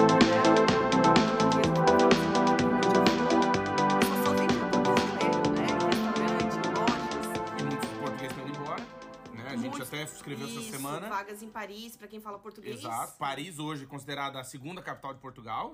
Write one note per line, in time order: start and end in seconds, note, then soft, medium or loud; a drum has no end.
0.00 0.16 A1 medium
0.00 0.42 E3 medium
0.00 3.50 E3 medium
0.00 0.42 A3 medium
0.00 1.60 A3 medium
0.00 0.42 C4 medium
0.00 1.62 C4 medium
0.00 0.42 A4 loud
0.00 1.60 A4 medium
0.00 1.62 C5 medium
0.09 closed hi-hat medium
0.21 0.39 A2 medium
0.21 kick loud
0.21 snare loud
0.21 closed hi-hat medium
0.33 closed hi-hat soft
0.45 0.54 A2 medium
0.45 0.63 E3 medium
0.45 0.63 A3 medium
0.45 0.63 C4 medium
0.45 0.63 A4 loud
0.45 closed hi-hat medium
0.56 closed hi-hat medium
0.68 0.78 C2 loud
0.68 kick loud
0.68 snare medium
0.68 closed hi-hat medium
0.80 0.90 C2 medium
0.92 1.01 C2 loud
0.92 1.02 E3 medium
0.92 1.02 A3 medium
0.92 1.02 C4 medium
0.92 1.02 A4 medium
0.92 closed hi-hat medium
1.04 1.13 C2 medium
1.04 1.23 E3 medium
1.04 1.23 A3 medium
1.04 1.23 C4 medium
1.04 1.23 A4 medium
1.04 closed hi-hat medium
1.16 1.35 A1 loud
1.16 kick loud
1.16 snare loud
1.16 closed hi-hat medium
1.28 closed hi-hat soft
1.40 1.58 A1 medium
1.40 1.59 E3 medium
1.40 1.59 A3 medium
1.40 1.59 C4 medium
1.40 1.59 A4 medium
1.40 closed hi-hat medium
1.52 closed hi-hat medium
1.64 1.82 E2 loud
1.64 5.41 G3 medium
1.64 5.41 B3 medium
1.64 5.41 G4 medium
1.64 5.41 B4 medium
1.64 kick loud
1.64 closed hi-hat medium
1.76 closed hi-hat soft
1.87 1.97 E2 loud
1.87 2.32 G3 medium
1.87 2.32 B3 medium
1.87 2.32 E4 medium
1.87 2.32 B4 loud
1.87 closed hi-hat medium
1.99 closed hi-hat medium
2.11 2.30 E2 medium
2.11 kick loud
2.11 snare loud
2.11 closed hi-hat medium
2.23 closed hi-hat soft
2.35 2.54 E2 loud
2.35 2.54 G3 medium
2.35 2.54 B3 medium
2.35 2.54 E4 medium
2.35 2.54 B4 medium
2.35 closed hi-hat medium
2.47 closed hi-hat medium
2.59 2.68 B1 medium
2.59 kick loud
2.59 closed hi-hat medium
2.71 2.80 B1 medium
2.83 2.92 B1 loud
2.83 2.93 G3 medium
2.83 2.93 B3 medium
2.83 2.93 E4 medium
2.83 2.93 B4 medium
2.83 closed hi-hat medium
2.95 3.04 B1 medium
2.95 3.13 G3 medium
2.95 3.13 B3 medium
2.95 3.13 E4 medium
2.95 3.13 B4 medium
2.95 closed hi-hat medium
3.06 3.25 E2 loud
3.06 kick loud
3.06 snare loud
3.06 closed hi-hat medium
3.18 closed hi-hat soft
3.30 3.40 E2 loud
3.30 3.49 G3 medium
3.30 3.49 B3 medium
3.30 3.49 E4 medium
3.30 3.49 B4 medium
3.30 closed hi-hat medium
3.42 closed hi-hat medium
3.54 3.73 G2 medium
3.54 7.31 D3 medium
3.54 kick loud
3.54 closed hi-hat medium
3.66 closed hi-hat soft
3.78 3.97 G1 loud
3.78 4.23 G3 medium
3.78 4.23 B3 medium
3.78 4.23 D4 medium
3.78 4.23 B4 loud
3.78 closed hi-hat medium
3.90 closed hi-hat soft
4.02 4.20 G2 medium
4.02 kick loud
4.02 snare loud
4.02 closed hi-hat medium
4.14 closed hi-hat soft
4.26 4.35 G2 medium
4.26 4.44 G3 medium
4.26 4.44 B3 medium
4.26 4.44 D4 medium
4.26 4.44 B4 medium
4.26 closed hi-hat medium
4.37 closed hi-hat medium
4.49 4.59 B1 loud
4.49 kick loud
4.49 snare medium
4.49 closed hi-hat medium
4.61 4.71 B1 medium
4.73 4.82 B1 loud
4.73 4.82 G3 medium
4.73 4.82 B3 medium
4.73 4.82 D4 medium
4.73 4.82 B4 loud
4.73 closed hi-hat medium
4.85 4.94 B1 medium
4.85 5.04 G3 medium
4.85 5.04 B3 medium
4.85 5.04 D4 medium
4.85 5.04 B4 loud
4.85 closed hi-hat medium
4.97 5.16 G1 medium
4.97 kick loud
4.97 snare loud
4.97 closed hi-hat medium
5.09 closed hi-hat soft
5.21 5.39 G1 medium
5.21 5.66 F3 loud
5.21 5.66 A3 medium
5.21 5.66 D4 medium
5.21 5.66 A4 loud
5.21 closed hi-hat medium
5.33 closed hi-hat soft
5.44 5.63 D2 medium
5.44 7.33 F3 medium
5.44 9.22 A3 medium
5.44 7.33 F4 medium
5.44 9.22 A4 medium
5.44 kick loud
5.44 closed hi-hat medium
5.56 closed hi-hat soft
5.68 5.78 D2 medium
5.68 closed hi-hat medium
5.80 closed hi-hat soft
5.92 6.11 D2 medium
5.92 kick loud
5.92 snare loud
5.92 closed hi-hat medium
6.04 closed hi-hat soft
6.16 6.35 D2 loud
6.16 closed hi-hat medium
6.28 closed hi-hat soft
6.40 6.49 A1 medium
6.40 kick loud
6.40 closed hi-hat medium
6.52 6.61 A1 medium
6.64 6.73 A1 loud
6.64 closed hi-hat medium
6.76 6.85 A1 medium
6.76 closed hi-hat soft
6.87 7.06 D2 medium
6.87 kick medium
6.87 snare loud
6.87 closed hi-hat medium
6.99 closed hi-hat soft
7.11 7.21 D2 loud
7.11 closed hi-hat medium
7.23 closed hi-hat soft
7.35 7.54 A2 medium
7.35 11.12 E3 medium
7.35 9.24 C4 medium
7.35 9.24 C5 medium
7.35 kick loud
7.35 closed hi-hat medium
7.47 closed hi-hat soft
7.59 7.77 A1 medium
7.59 closed hi-hat medium
7.71 closed hi-hat soft
7.83 8.01 A2 medium
7.83 kick loud
7.83 snare loud
7.83 closed hi-hat medium
7.95 closed hi-hat soft
8.07 8.16 A2 medium
8.07 closed hi-hat medium
8.18 closed hi-hat soft
8.30 8.40 C2 medium
8.30 kick loud
8.30 snare medium
8.30 closed hi-hat medium
8.42 8.52 C2 medium
8.54 8.63 C2 loud
8.54 closed hi-hat medium
8.66 8.75 C2 medium
8.66 closed hi-hat soft
8.78 8.97 A1 loud
8.78 kick medium
8.78 snare loud
8.78 closed hi-hat medium
8.90 closed hi-hat soft
9.02 9.20 A1 medium
9.02 closed hi-hat medium
9.14 closed hi-hat soft
9.26 9.44 E2 medium
9.26 13.03 G3 medium
9.26 13.03 B3 medium
9.26 13.03 G4 medium
9.26 13.03 B4 medium
9.26 kick loud
9.26 closed hi-hat medium
9.37 closed hi-hat soft
9.49 9.59 E2 loud
9.49 closed hi-hat medium
9.61 closed hi-hat soft
9.73 9.92 E2 medium
9.73 kick medium
9.73 snare loud
9.73 closed hi-hat medium
9.85 closed hi-hat soft
9.97 10.16 E2 loud
9.97 closed hi-hat medium
10.09 closed hi-hat medium
10.21 10.30 B1 medium
10.21 kick loud
10.21 closed hi-hat medium
10.33 10.42 B1 medium
10.45 10.54 B1 loud
10.45 closed hi-hat medium
10.56 10.66 B1 medium
10.56 closed hi-hat soft
10.68 10.87 E2 medium
10.68 kick medium
10.68 snare loud
10.68 closed hi-hat medium
10.80 closed hi-hat soft
10.92 11.01 E2 loud
10.92 closed hi-hat medium
11.04 closed hi-hat soft
11.16 11.35 G2 medium
11.16 13.05 D3 medium
11.16 kick loud
11.16 closed hi-hat medium
11.28 closed hi-hat soft
11.40 11.58 G1 loud
11.40 closed hi-hat medium
11.52 closed hi-hat medium
11.64 11.82 G2 medium
11.64 kick medium
11.64 snare loud
11.64 closed hi-hat medium
11.75 closed hi-hat soft
11.87 11.97 G2 medium
11.87 closed hi-hat medium
11.99 closed hi-hat medium
12.11 12.21 B1 medium
12.11 kick loud
12.11 snare medium
12.11 closed hi-hat medium
12.23 12.32 B1 medium
12.23 closed hi-hat soft
12.35 12.44 B1 loud
12.35 closed hi-hat medium
12.47 12.56 B1 medium
12.47 closed hi-hat soft
12.59 12.77 G1 medium
12.59 kick loud
12.59 snare loud
12.59 closed hi-hat medium
12.71 closed hi-hat soft
12.83 13.01 G1 loud
12.83 closed hi-hat medium
12.95 closed hi-hat soft